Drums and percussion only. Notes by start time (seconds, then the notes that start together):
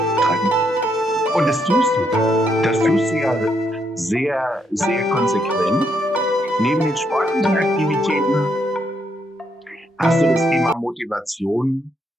0.17 high woodblock
0.83 high woodblock
1.48 low woodblock
2.15 high woodblock
2.81 low woodblock
3.47 high woodblock
4.15 low woodblock
4.83 high woodblock
5.49 high woodblock
6.15 high woodblock
6.80 low woodblock
7.45 high woodblock
8.10 high woodblock
8.76 high woodblock
9.40 low woodblock
10.05 high woodblock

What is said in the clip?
treiben kann. Und das tust du. Das tust du ja sehr, sehr konsequent. Neben den sportlichen Aktivitäten hast du das Thema Motivation